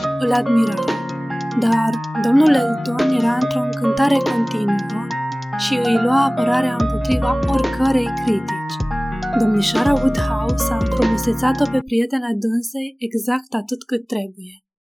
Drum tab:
HH |x-----x-----xxxxx---x-----x-x---|x---x-x-------x-----------x-o---|x-----x-----xxxxx---x-----x-x---|x---x-x-------x-----------------|
CP |----------------x---------------|------------------------x-------|----------------x---------------|--------------------------------|
SD |----------------o---------------|------------------------o-------|----------------o---------------|--------------------------------|

HH |x-----x-----xxxxx---x-----x-x---|x---x-x-------x-----------x-o---|x-----x-----xxxxx---x-----x-x---|
CP |----------------x---------------|------------------------x-------|----------------x---------------|
SD |----------------o---------------|------------------------o-------|----------------o---------------|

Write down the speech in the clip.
îl admirau, dar domnul Elton era într-o încântare continuă și îi lua apărarea împotriva oricărei critici. Domnișoara Woodhouse a înfrumusețat-o pe prietena dânsei exact atât cât trebuie,